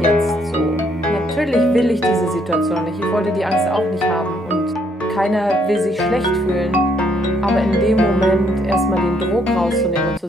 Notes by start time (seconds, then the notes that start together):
Already playing: E2 G#4
0.04 E3 G#4 D#5
0.29 G#5
0.54 D#4 C#5
0.79 E5
1.03 E3 G#4 G#5
1.29 C#5
1.53 B3 C#5 D#5
1.78 G#4
2.02 F#2 F#3 A4 F#5
2.27 C#6
2.53 D#4 D#5
2.76 A5
3.02 F#3 A4 C#6
3.27 D#5
3.51 C#4 D#5 F#5
3.76 A4
4.01 F#3 A4 F#5
4.26 C#6
4.50 D#4 D#5
4.76 A5
5.00 F#3 A4 C#6
5.25 D#5
5.50 C#4 D#5 F#5
5.75 A4
5.99 C#2 F3 F5
6.24 F#4 A#5
6.49 C#3 C#5
6.74 C#4 F#5
6.98 F3 A#5
7.24 F#4 C#5
7.48 A#3 F5
7.73 A#4 C5
7.98 F3 F5
8.23 F#4 A#5
8.47 C#3 C#5
8.72 C#4 F#5
8.97 F3 A#5
9.21 F#4 C#5
9.46 A#3 F5
9.71 A#4 C5
9.96 C#2 D#3 C#5